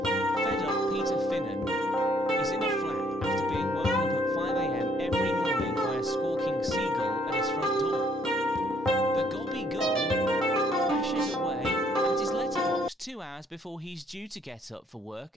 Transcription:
Already playing: harmonium C2 G2
0.03 sitar A#4, tabla tin, tabla ge
0.35 sitar A4, tabla na
0.51 tabla ke
0.67 sitar G4, tabla na
0.99 sitar C5, tabla na
1.30 sitar C5, tabla na
1.62 tabla ke
1.67 sitar A#4
1.78 tabla te
1.94 sitar C5, tabla na
2.26 sitar A4, tabla na
2.58 sitar G4, tabla tin
2.90 tabla na
3.21 sitar A#4, tabla na, tabla ge
3.53 sitar C5, tabla ge
3.84 harmonium C2 G2, sitar C5, tabla na, tabla ge
4.17 tabla te
4.49 tabla na
4.80 sitar C5, tabla na
5.12 sitar A#4, tabla tin, tabla ge
5.44 sitar A4, tabla na
5.60 tabla ke
5.76 sitar G4, tabla na
6.06 sitar C5, tabla na
6.37 sitar C5, tabla na
6.68 sitar A#4, tabla ke
6.83 tabla te
6.99 sitar C5, tabla na
7.30 sitar A4, tabla na
7.61 sitar G4, tabla tin
7.92 sitar C5, tabla na
8.24 sitar A#4, tabla te
8.39 tabla te
8.55 tabla ke
8.70 tabla te
8.86 sitar C5, tabla na, tabla ge
9.17 sitar C5, tabla te
9.47 sitar C5, tabla na
9.79 sitar D#5, tabla na
9.95 sitar D5
10.10 sitar C5, tabla tin, tabla ge
10.27 sitar A#4
10.41 sitar A4, tabla na
10.56 sitar G4
10.71 sitar F4, tabla na
10.89 sitar D4
11.03 tabla na
11.16 sitar C4 D4
11.34 tabla na
11.65 sitar A4 C5, tabla ke
11.80 tabla te
11.95 sitar G4, tabla na
12.28 tabla na
12.55 sitar F4 C5, tabla tin

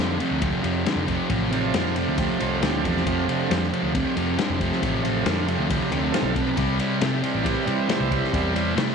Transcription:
Already playing: distorted electric guitar F2 D3, picked electric bass F2, tonewheel organ F3 A3 C4
0.19 distorted electric guitar F2 C3, ride
0.31 picked electric bass D2
0.41 distorted electric guitar F2 C3, kick, ride
0.63 distorted electric guitar F2 C3, picked electric bass F2, ride
0.85 distorted electric guitar F2 D3, snare, ride
0.96 picked electric bass F1
1.07 distorted electric guitar F2 C3, kick, ride
1.30 picked electric bass A1, distorted electric guitar F2 C3, kick, ride
1.50 distorted electric guitar F2 C3, tonewheel organ F3 A3 C4 D5, ride
1.74 picked electric bass F2, distorted electric guitar F2 D3, tonewheel organ F5, snare, ride
1.86 snare
1.96 distorted electric guitar F2 C3, tonewheel organ D5, ride
2.08 picked electric bass D2
2.18 distorted electric guitar F2 C3, tonewheel organ G4, kick, ride
2.39 picked electric bass C2, distorted electric guitar F2 C3, tonewheel organ C5, ride
2.61 picked electric bass D2, distorted electric guitar F2 D3, tonewheel organ G4, snare, ride
2.82 picked electric bass E2, distorted electric guitar F2 C3, tonewheel organ D4, kick, ride
2.96 snare
3.04 picked electric bass F1, distorted electric guitar F2 C3, tonewheel organ F3 A3 C4 F4, kick, ride
3.28 distorted electric guitar F2 C3, tonewheel organ D4, ride
3.50 distorted electric guitar F2 D3, picked electric bass F2, tonewheel organ G3, snare, ride
3.63 snare
3.72 distorted electric guitar F2 C3, tonewheel organ F3 A3 C4, ride
3.83 picked electric bass D2
3.95 distorted electric guitar F2 C3, tonewheel organ G3, kick, ride
4.17 distorted electric guitar F2 C3, picked electric bass F2, tonewheel organ C4, ride
4.38 distorted electric guitar F2 D3, snare, ride
4.50 picked electric bass F1
4.60 distorted electric guitar F2 C3, kick, ride
4.72 snare
4.82 picked electric bass A1, distorted electric guitar F2 C3, kick, ride
5.01 distorted electric guitar F2 C3, tonewheel organ F3 A3 C4, ride
5.23 picked electric bass F2, distorted electric guitar F2 D3, tonewheel organ C#4 D4, snare, ride
5.38 tonewheel organ F4, snare
5.48 distorted electric guitar F2 C3, ride
5.55 tonewheel organ G4
5.59 picked electric bass D2
5.69 distorted electric guitar F2 C3, tonewheel organ E4, kick, ride
5.84 tonewheel organ G4
5.91 picked electric bass D2, distorted electric guitar F2 C3, ride
5.99 tonewheel organ A4
6.12 distorted electric guitar F2 D3, tonewheel organ F3 A3 C4 F4, snare, ride
6.23 picked electric bass B1
6.29 tonewheel organ A4
6.36 distorted electric guitar F2 C3, kick, ride
6.41 tonewheel organ B4
6.57 picked electric bass C2, distorted electric guitar C3 G3, tonewheel organ G4, kick, ride
6.72 tonewheel organ B4
6.79 distorted electric guitar C3 G3, ride
6.89 tonewheel organ C5
7.01 distorted electric guitar C3 A3, picked electric bass C3, tonewheel organ A4, snare, ride
7.19 distorted electric guitar C3, tonewheel organ C5
7.23 tonewheel organ E3 G3 C4, distorted electric guitar G3, ride
7.35 picked electric bass A1, tonewheel organ D5
7.44 distorted electric guitar C3 G3, kick, ride
7.49 tonewheel organ B4
7.63 distorted electric guitar C3 G3, tonewheel organ D5
7.67 picked electric bass C3, ride
7.75 tonewheel organ E4 C5
7.88 distorted electric guitar C3 A3, snare, ride
8.01 picked electric bass C2
8.10 distorted electric guitar C3 G3, kick, ride
8.24 snare
8.33 picked electric bass E2, distorted electric guitar C3 G3, tonewheel organ E3 G3 C4, kick, ride
8.55 distorted electric guitar C3 G3, tonewheel organ E3 G3 C4, ride
8.75 distorted electric guitar C3 A3, picked electric bass C3, snare, ride
8.89 snare

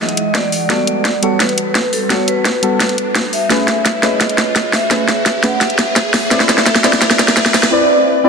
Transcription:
Already playing: ambient pad E3 G#3 F#5 D#6, synth stab F#3 D#4 E4 F#4 G#4, riser
0.00 vibraphone D#5
0.09 closed hi-hat
0.17 closed hi-hat
0.35 vibraphone D5, kick, snare, closed hi-hat
0.52 ambient pad G3 F#4 A4 B4, open hi-hat
0.69 synth stab G3 B3 F#4 A4, vibraphone D5, kick, snare, closed hi-hat
0.87 closed hi-hat
1.05 kick, snare, closed hi-hat
1.22 synth stab G3 B3 F#4 A4, vibraphone C#5, closed hi-hat
1.40 vibraphone B4, kick, snare, closed hi-hat
1.49 closed hi-hat
1.58 closed hi-hat
1.75 kick, snare, closed hi-hat
1.93 vibraphone A4, open hi-hat
2.09 synth stab G3 B3 F#4 A4, vibraphone C#5, kick, snare, closed hi-hat
2.28 vibraphone B4, closed hi-hat
2.45 kick, snare, closed hi-hat
2.62 synth stab G3 B3 F#4 A4, closed hi-hat
2.80 kick, snare, closed hi-hat
2.89 closed hi-hat
2.98 closed hi-hat
3.15 kick, snare, closed hi-hat
3.33 vibraphone E5, open hi-hat
3.49 synth stab A3 C#4 G#4 B4, ambient pad A3 G#4 C#5, kick, snare, closed hi-hat
3.68 snare, closed hi-hat
3.86 kick, snare, closed hi-hat
4.02 synth stab A3 C#4 G#4 B4, vibraphone D#5, snare, closed hi-hat
4.21 kick, snare, closed hi-hat
4.29 closed hi-hat
4.38 snare, closed hi-hat
4.56 kick, snare, closed hi-hat
4.73 vibraphone E5, snare, open hi-hat
4.90 synth stab A3 C#4 G#4 B4, kick, snare, closed hi-hat
5.08 snare, closed hi-hat
5.26 kick, snare, closed hi-hat
5.43 synth stab A3 C#4 G#4 B4, vibraphone F#5, snare, closed hi-hat
5.61 vibraphone E5, kick, snare, closed hi-hat
5.70 closed hi-hat
5.79 snare, closed hi-hat
5.96 kick, snare, closed hi-hat
6.14 ambient pad C4 E4 D5, snare, open hi-hat
6.30 synth stab C4 E4 B4 D5, vibraphone E5, kick, snare, closed hi-hat
6.40 snare
6.49 snare, closed hi-hat
6.58 snare
6.66 kick, snare, closed hi-hat
6.75 snare
6.84 synth stab C4 E4 B4 D5, snare, closed hi-hat
6.93 snare
7.02 kick, snare, closed hi-hat
7.10 snare, closed hi-hat
7.19 snare, closed hi-hat
7.28 snare
7.37 kick, snare, closed hi-hat
7.46 snare
7.54 snare, open hi-hat
7.63 snare
7.70 synth stab C4 E4 B4 D5
8.24 synth stab C4 E4 B4 D5

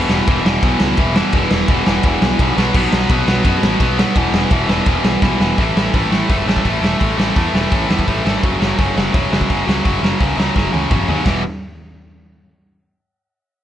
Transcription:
Already playing: distorted electric guitar E2 B2 E3
0.09 picked electric bass E1, snare
0.27 picked electric bass E1, distorted electric guitar E2 B2 E3, kick, ride
0.45 picked electric bass E1, distorted electric guitar E2 B2 E3, snare
0.62 picked electric bass B1, distorted electric guitar E2 B2 E3, kick, ride
0.80 picked electric bass C#2, snare
0.97 picked electric bass E1, distorted electric guitar E2 B2 E3, kick, ride
1.15 distorted electric guitar E2 B2 E3, snare
1.32 picked electric bass E1, distorted electric guitar E2 B2 E3, kick, ride
1.51 picked electric bass E1, snare
1.68 picked electric bass E1, distorted electric guitar E2 B2 E3, kick, ride
1.86 picked electric bass E1, distorted electric guitar E2 B2 E3, snare
2.03 picked electric bass E1, distorted electric guitar E2 B2 E3, kick, ride
2.22 picked electric bass B1, snare
2.39 picked electric bass B1, distorted electric guitar E2 B2 E3, kick, ride
2.56 picked electric bass B1, distorted electric guitar B2 F#3 B3, snare
2.74 picked electric bass B1, distorted electric guitar B2 F#3 B3, kick, crash
2.93 picked electric bass B1, snare
3.10 picked electric bass B1, distorted electric guitar B2 F#3 B3, kick, ride
3.28 picked electric bass B1, distorted electric guitar B2 F#3 B3, snare
3.44 picked electric bass F#2, distorted electric guitar B2 F#3 B3, kick, ride
3.62 picked electric bass A1, snare
3.80 picked electric bass B1, distorted electric guitar B2 F#3 B3, kick, ride
3.98 distorted electric guitar B2 F#3 B3, snare
4.16 picked electric bass E1, distorted electric guitar E2 B2 E3, kick, ride
4.33 picked electric bass E1, snare
4.51 picked electric bass E1, distorted electric guitar E2 B2 E3, kick, ride
4.68 picked electric bass E1, distorted electric guitar E2 B2 E3, snare
4.86 picked electric bass E1, distorted electric guitar E2 B2 E3, kick, ride
5.04 picked electric bass B1, snare
5.22 picked electric bass B1, distorted electric guitar E2 B2 E3, kick, snare
5.39 picked electric bass E1, distorted electric guitar E2 B2 E3, snare
5.57 picked electric bass A1, distorted electric guitar A2 E3 A3, kick, open hi-hat
5.76 picked electric bass A1, distorted electric guitar A2 E3 A3, snare
5.94 picked electric bass A1, distorted electric guitar A2 E3 A3, kick, open hi-hat
6.10 picked electric bass A1, distorted electric guitar A2 E3 A3, snare
6.29 picked electric bass F#1, distorted electric guitar A2 E3 A3, kick, open hi-hat
6.46 picked electric bass A1, distorted electric guitar A2 E3 A3, snare
6.56 kick
6.64 picked electric bass A1, distorted electric guitar A2 E3 A3, kick, open hi-hat
6.81 picked electric bass E1, distorted electric guitar A2 E3 A3, snare
6.98 picked electric bass A1, distorted electric guitar A2 E3 A3, kick, open hi-hat
7.17 picked electric bass A1, distorted electric guitar A2 E3 A3, snare
7.35 picked electric bass E2, distorted electric guitar A2 E3 A3, kick, open hi-hat
7.53 picked electric bass E1, distorted electric guitar A2 E3 A3, snare
7.70 picked electric bass A1, distorted electric guitar A2 E3 A3, kick, open hi-hat
7.89 picked electric bass E2, distorted electric guitar A2 E3 A3, snare
7.99 kick
8.07 picked electric bass A1, distorted electric guitar A2 E3 A3, kick, open hi-hat
8.24 picked electric bass G#1, distorted electric guitar A2 E3 A3, snare
8.43 picked electric bass F#1, distorted electric guitar F#2 C#3 F#3, kick, open hi-hat
8.60 picked electric bass F#1, distorted electric guitar F#2 C#3 F#3, snare
8.77 picked electric bass F#1, distorted electric guitar F#2 C#3 F#3, kick, open hi-hat
8.95 picked electric bass F#1, distorted electric guitar F#2 C#3 F#3, snare
9.14 picked electric bass E1, distorted electric guitar F#2 C#3 F#3, kick, open hi-hat
9.31 picked electric bass F#1, distorted electric guitar F#2 C#3 F#3, snare
9.41 kick
9.49 picked electric bass F#1, distorted electric guitar F#2 C#3 F#3, kick, open hi-hat
9.66 picked electric bass C#2, distorted electric guitar F#2 C#3 F#3, snare
9.83 picked electric bass F#1, distorted electric guitar F#2 C#3 F#3, kick, open hi-hat
10.01 picked electric bass F#1, distorted electric guitar F#2 C#3 F#3, snare
10.19 picked electric bass C#2, distorted electric guitar F#2 C#3 F#3, kick, open hi-hat
10.37 picked electric bass C#2, distorted electric guitar F#2 C#3 F#3, snare
10.55 picked electric bass F#1, distorted electric guitar F#2 C#3 F#3, kick, snare
10.72 picked electric bass C#2, distorted electric guitar F#2 C#3 F#3, high tom
10.89 picked electric bass F#1, distorted electric guitar F#2 C#3 F#3, kick, mid tom
11.08 picked electric bass D#2, distorted electric guitar F#2 C#3 F#3, floor tom
11.25 picked electric bass E1, distorted electric guitar E2 B2 E3, kick, snare, crash

